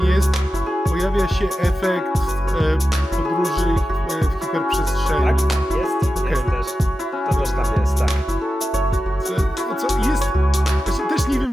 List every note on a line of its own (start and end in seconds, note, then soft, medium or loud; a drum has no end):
0.00 0.46 C#2 medium
0.00 1.95 C#4 medium
0.00 0.53 E4 loud
0.00 0.21 F#4 medium
0.00 0.66 G#4 medium
0.00 2.27 B4 medium
0.00 0.34 C#5 medium
0.21 0.98 F#4 medium
0.21 cabasa medium
0.34 0.85 C#5 medium
0.34 clap medium
0.34 cabasa soft
0.53 0.63 F#1 medium
0.53 1.82 E4 medium
0.53 cabasa soft
0.66 3.25 G#4 medium
0.85 1.17 C#5 loud
0.85 kick loud
0.85 cabasa medium
0.98 1.25 F#1 medium
0.98 1.30 F#4 medium
0.98 cabasa soft
1.18 1.50 C#5 medium
1.18 cabasa soft
1.30 1.46 F#1 loud
1.30 1.63 F#4 medium
1.30 kick medium
1.50 2.47 C#5 medium
1.50 cabasa medium
1.63 1.78 F#1 medium
1.63 2.14 F#4 medium
1.63 kick loud
1.63 cabasa medium
1.82 3.11 E4 loud
1.82 cabasa soft
1.96 4.54 C#4 medium
2.15 2.55 F#1 medium
2.15 2.60 F#4 medium
2.15 kick loud
2.15 cabasa medium
2.28 4.86 B4 medium
2.28 cabasa medium
2.47 2.92 C#5 medium
2.47 cabasa soft
2.60 3.04 C#2 medium
2.60 2.79 F#4 medium
2.60 kick loud
2.79 3.57 F#4 medium
2.79 cabasa medium
2.92 3.44 C#5 medium
2.92 clap medium
2.92 cabasa soft
3.11 3.21 F#1 medium
3.11 4.41 E4 medium
3.11 cabasa soft
3.25 5.83 G#4 medium
3.44 3.76 C#5 medium
3.44 cabasa medium
3.57 3.83 F#1 medium
3.57 3.89 F#4 medium
3.57 cabasa soft
3.76 4.09 C#5 medium
3.76 kick medium
3.76 cabasa soft
3.89 4.04 F#1 loud
3.89 4.22 F#4 medium
4.09 5.05 C#5 medium
4.09 cabasa medium
4.22 4.36 F#1 medium
4.22 4.73 F#4 medium
4.22 kick loud
4.22 cabasa medium
4.41 5.70 E4 loud
4.41 cabasa soft
4.54 7.12 C#4 medium
4.73 5.13 F#1 medium
4.73 5.18 F#4 medium
4.73 cabasa medium
4.87 7.44 B4 medium
4.87 cabasa medium
5.06 5.50 C#5 medium
5.06 cabasa soft
5.18 5.62 C#2 medium
5.18 5.37 F#4 medium
5.38 6.15 F#4 medium
5.38 cabasa medium
5.51 6.02 C#5 medium
5.51 clap medium
5.51 cabasa medium
5.70 5.80 F#1 medium
5.70 6.99 E4 medium
5.70 cabasa soft
5.83 8.47 G#4 medium
6.02 6.34 C#5 loud
6.02 kick loud
6.02 cabasa medium
6.15 6.41 F#1 medium
6.15 6.47 F#4 medium
6.15 cabasa medium
6.34 6.67 C#5 medium
6.34 cabasa soft
6.47 6.62 F#1 loud
6.47 6.79 F#4 medium
6.47 kick medium
6.67 7.63 C#5 medium
6.67 cabasa medium
6.80 6.94 F#1 medium
6.80 7.31 F#4 medium
6.80 kick loud
6.80 cabasa medium
6.99 8.28 E4 loud
6.99 cabasa soft
7.12 9.70 C#4 medium
7.31 7.71 F#1 medium
7.31 7.76 F#4 medium
7.31 kick loud
7.31 cabasa medium
7.44 10.02 B4 medium
7.44 cabasa medium
7.63 8.08 C#5 medium
7.63 cabasa soft
7.76 8.20 C#2 medium
7.76 7.95 F#4 medium
7.76 kick loud
7.96 8.92 F#4 medium
7.96 cabasa medium
8.09 8.73 C#5 medium
8.09 clap medium
8.09 cabasa medium
8.28 8.38 F#1 medium
8.28 9.57 E4 medium
8.28 cabasa soft
8.41 11.05 A4 medium
8.61 10.90 E5 medium
8.61 cabasa medium
8.73 8.99 F#1 medium
8.73 10.21 C#5 medium
8.73 cabasa medium
8.92 9.05 F#4 medium
8.92 kick medium
8.92 cabasa soft
9.05 9.20 F#1 loud
9.05 9.38 F#4 medium
9.25 11.40 F#5 medium
9.25 cabasa medium
9.38 9.52 F#1 medium
9.38 9.89 F#4 medium
9.38 kick loud
9.38 cabasa soft
9.57 10.86 E4 loud
9.57 open hi-hat soft
9.57 cabasa soft
9.70 11.46 C#4 medium
9.89 10.29 F#1 medium
9.89 10.34 F#4 medium
9.89 open hi-hat soft
9.89 cabasa medium
10.02 11.46 B4 medium
10.02 cabasa medium
10.21 10.66 C#5 medium
10.21 open hi-hat soft
10.21 cabasa soft
10.34 10.79 C#2 medium
10.34 10.53 F#4 medium
10.54 11.31 F#4 medium
10.54 open hi-hat medium
10.54 cabasa medium
10.66 11.17 C#5 medium
10.66 clap medium
10.66 cabasa soft
10.86 10.96 F#1 medium
10.86 11.46 E4 medium
10.86 open hi-hat soft
10.86 cabasa soft
10.99 11.46 G#4 medium
11.18 11.46 C#5 loud
11.18 kick loud
11.18 open hi-hat soft
11.18 cabasa medium
11.31 11.46 F#1 medium
11.31 11.46 F#4 medium
11.31 cabasa medium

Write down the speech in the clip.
jest, pojawia się efekt e, podróży w, w hiperprzestrzeni. Tak, jest, okay. jest też. To Dobra. też tam jest, tak. Co, co jest. Właśnie też nie wiem